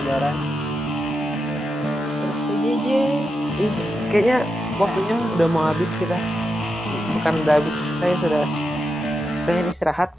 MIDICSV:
0, 0, Header, 1, 2, 480
1, 0, Start_track
1, 0, Tempo, 477707
1, 1863, Time_signature, 4, 2, 24, 8
1, 9783, End_track
2, 0, Start_track
2, 0, Title_t, "Distorted electric guitar"
2, 0, Program_c, 0, 30
2, 0, Note_on_c, 0, 50, 92
2, 0, Note_on_c, 0, 57, 97
2, 0, Note_on_c, 0, 62, 101
2, 176, Note_off_c, 0, 62, 0
2, 180, Note_on_c, 0, 62, 73
2, 198, Note_off_c, 0, 57, 0
2, 202, Note_on_c, 0, 57, 62
2, 403, Note_off_c, 0, 50, 0
2, 407, Note_on_c, 0, 50, 74
2, 420, Note_off_c, 0, 57, 0
2, 424, Note_on_c, 0, 57, 81
2, 430, Note_off_c, 0, 62, 0
2, 434, Note_on_c, 0, 62, 76
2, 863, Note_off_c, 0, 50, 0
2, 875, Note_on_c, 0, 50, 103
2, 883, Note_off_c, 0, 57, 0
2, 886, Note_off_c, 0, 62, 0
2, 887, Note_on_c, 0, 57, 96
2, 898, Note_on_c, 0, 62, 104
2, 1106, Note_off_c, 0, 62, 0
2, 1118, Note_on_c, 0, 62, 74
2, 1142, Note_off_c, 0, 57, 0
2, 1146, Note_on_c, 0, 57, 62
2, 1331, Note_off_c, 0, 50, 0
2, 1343, Note_on_c, 0, 50, 66
2, 1351, Note_off_c, 0, 57, 0
2, 1355, Note_on_c, 0, 57, 74
2, 1360, Note_off_c, 0, 62, 0
2, 1372, Note_on_c, 0, 62, 82
2, 1577, Note_off_c, 0, 62, 0
2, 1589, Note_on_c, 0, 62, 77
2, 1618, Note_off_c, 0, 57, 0
2, 1622, Note_on_c, 0, 57, 58
2, 1812, Note_off_c, 0, 50, 0
2, 1824, Note_on_c, 0, 50, 94
2, 1837, Note_off_c, 0, 57, 0
2, 1840, Note_off_c, 0, 62, 0
2, 1841, Note_on_c, 0, 57, 103
2, 1852, Note_on_c, 0, 62, 105
2, 2070, Note_off_c, 0, 62, 0
2, 2082, Note_on_c, 0, 62, 84
2, 2106, Note_off_c, 0, 57, 0
2, 2110, Note_on_c, 0, 57, 54
2, 2308, Note_off_c, 0, 50, 0
2, 2320, Note_on_c, 0, 50, 78
2, 2329, Note_off_c, 0, 57, 0
2, 2333, Note_on_c, 0, 57, 74
2, 2338, Note_off_c, 0, 62, 0
2, 2350, Note_on_c, 0, 62, 77
2, 2781, Note_off_c, 0, 50, 0
2, 2793, Note_on_c, 0, 50, 97
2, 2808, Note_off_c, 0, 57, 0
2, 2812, Note_on_c, 0, 57, 99
2, 2815, Note_off_c, 0, 62, 0
2, 2827, Note_on_c, 0, 62, 95
2, 3043, Note_off_c, 0, 62, 0
2, 3055, Note_on_c, 0, 62, 74
2, 3076, Note_off_c, 0, 57, 0
2, 3081, Note_on_c, 0, 57, 61
2, 3266, Note_off_c, 0, 50, 0
2, 3278, Note_on_c, 0, 50, 76
2, 3293, Note_off_c, 0, 57, 0
2, 3296, Note_off_c, 0, 62, 0
2, 3297, Note_on_c, 0, 57, 74
2, 3309, Note_on_c, 0, 62, 86
2, 3502, Note_off_c, 0, 62, 0
2, 3514, Note_on_c, 0, 62, 68
2, 3534, Note_off_c, 0, 57, 0
2, 3539, Note_on_c, 0, 57, 59
2, 3756, Note_off_c, 0, 62, 0
2, 3757, Note_off_c, 0, 50, 0
2, 3761, Note_on_c, 0, 45, 94
2, 3774, Note_off_c, 0, 57, 0
2, 3778, Note_on_c, 0, 52, 101
2, 3786, Note_on_c, 0, 57, 108
2, 4002, Note_off_c, 0, 57, 0
2, 4006, Note_on_c, 0, 57, 76
2, 4033, Note_off_c, 0, 52, 0
2, 4037, Note_on_c, 0, 52, 64
2, 4234, Note_off_c, 0, 45, 0
2, 4238, Note_on_c, 0, 45, 68
2, 4259, Note_off_c, 0, 52, 0
2, 4263, Note_on_c, 0, 52, 74
2, 4272, Note_off_c, 0, 57, 0
2, 4276, Note_on_c, 0, 57, 79
2, 4711, Note_off_c, 0, 45, 0
2, 4723, Note_on_c, 0, 45, 87
2, 4735, Note_off_c, 0, 52, 0
2, 4747, Note_on_c, 0, 52, 96
2, 4753, Note_off_c, 0, 57, 0
2, 4757, Note_on_c, 0, 57, 112
2, 4969, Note_off_c, 0, 57, 0
2, 4973, Note_on_c, 0, 57, 71
2, 4989, Note_off_c, 0, 52, 0
2, 5001, Note_on_c, 0, 52, 55
2, 5192, Note_off_c, 0, 45, 0
2, 5204, Note_on_c, 0, 45, 71
2, 5208, Note_off_c, 0, 52, 0
2, 5220, Note_on_c, 0, 52, 75
2, 5231, Note_off_c, 0, 57, 0
2, 5235, Note_on_c, 0, 57, 78
2, 5431, Note_off_c, 0, 57, 0
2, 5435, Note_on_c, 0, 57, 68
2, 5450, Note_off_c, 0, 52, 0
2, 5462, Note_on_c, 0, 52, 57
2, 5662, Note_off_c, 0, 45, 0
2, 5674, Note_on_c, 0, 45, 92
2, 5683, Note_off_c, 0, 52, 0
2, 5695, Note_on_c, 0, 52, 101
2, 5707, Note_off_c, 0, 57, 0
2, 5711, Note_on_c, 0, 57, 104
2, 5915, Note_off_c, 0, 57, 0
2, 5919, Note_on_c, 0, 57, 74
2, 5940, Note_off_c, 0, 52, 0
2, 5953, Note_on_c, 0, 52, 60
2, 6152, Note_off_c, 0, 45, 0
2, 6164, Note_on_c, 0, 45, 71
2, 6171, Note_off_c, 0, 52, 0
2, 6183, Note_on_c, 0, 52, 79
2, 6193, Note_off_c, 0, 57, 0
2, 6197, Note_on_c, 0, 57, 75
2, 6628, Note_off_c, 0, 45, 0
2, 6640, Note_on_c, 0, 45, 94
2, 6647, Note_off_c, 0, 52, 0
2, 6659, Note_on_c, 0, 52, 101
2, 6661, Note_off_c, 0, 57, 0
2, 6665, Note_on_c, 0, 57, 103
2, 6881, Note_off_c, 0, 57, 0
2, 6885, Note_on_c, 0, 57, 70
2, 6901, Note_off_c, 0, 52, 0
2, 6913, Note_on_c, 0, 52, 68
2, 7114, Note_off_c, 0, 45, 0
2, 7120, Note_off_c, 0, 52, 0
2, 7126, Note_on_c, 0, 45, 69
2, 7132, Note_on_c, 0, 52, 76
2, 7148, Note_off_c, 0, 57, 0
2, 7152, Note_on_c, 0, 57, 84
2, 7360, Note_off_c, 0, 57, 0
2, 7364, Note_on_c, 0, 57, 75
2, 7384, Note_off_c, 0, 52, 0
2, 7397, Note_on_c, 0, 52, 63
2, 7599, Note_off_c, 0, 45, 0
2, 7603, Note_on_c, 0, 50, 96
2, 7616, Note_off_c, 0, 52, 0
2, 7627, Note_off_c, 0, 57, 0
2, 7627, Note_on_c, 0, 57, 103
2, 7640, Note_on_c, 0, 62, 97
2, 7849, Note_off_c, 0, 62, 0
2, 7853, Note_on_c, 0, 62, 75
2, 7880, Note_off_c, 0, 57, 0
2, 7884, Note_on_c, 0, 57, 62
2, 8094, Note_off_c, 0, 50, 0
2, 8098, Note_on_c, 0, 50, 72
2, 8117, Note_off_c, 0, 57, 0
2, 8121, Note_on_c, 0, 57, 78
2, 8125, Note_off_c, 0, 62, 0
2, 8129, Note_on_c, 0, 62, 78
2, 8563, Note_off_c, 0, 50, 0
2, 8575, Note_on_c, 0, 50, 98
2, 8582, Note_off_c, 0, 57, 0
2, 8586, Note_on_c, 0, 57, 107
2, 8587, Note_off_c, 0, 62, 0
2, 8599, Note_on_c, 0, 62, 113
2, 8796, Note_off_c, 0, 62, 0
2, 8808, Note_on_c, 0, 62, 74
2, 8831, Note_off_c, 0, 57, 0
2, 8836, Note_on_c, 0, 57, 67
2, 9041, Note_off_c, 0, 50, 0
2, 9053, Note_on_c, 0, 50, 75
2, 9070, Note_off_c, 0, 62, 0
2, 9072, Note_off_c, 0, 57, 0
2, 9076, Note_on_c, 0, 57, 88
2, 9082, Note_on_c, 0, 62, 77
2, 9287, Note_off_c, 0, 62, 0
2, 9300, Note_on_c, 0, 62, 74
2, 9323, Note_off_c, 0, 57, 0
2, 9327, Note_on_c, 0, 57, 59
2, 9510, Note_off_c, 0, 50, 0
2, 9522, Note_on_c, 0, 50, 93
2, 9538, Note_off_c, 0, 62, 0
2, 9541, Note_off_c, 0, 57, 0
2, 9545, Note_on_c, 0, 57, 102
2, 9550, Note_on_c, 0, 62, 104
2, 9751, Note_off_c, 0, 62, 0
2, 9783, Note_off_c, 0, 50, 0
2, 9783, Note_off_c, 0, 57, 0
2, 9783, End_track
0, 0, End_of_file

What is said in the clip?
lebaran. Terus PJJ. ih kayaknya ya waktunya udah mau habis kita? Mm-mm. bukan udah habis saya sudah pengen istirahat